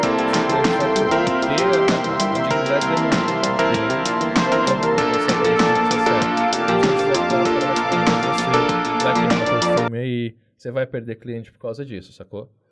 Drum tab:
HH |xxxxxxxxxxxxxxxx|xxxxxxxxxxxxxxxx|xxxxxxxxxxxxxxxx|xxxxxxxxxxxxxxxx|
SD |--o-o-------o---|----o-------o---|--o-o-------o---|----o-------o---|
BD |o-------o-------|o-------o-------|o-------o-------|o-------o-------|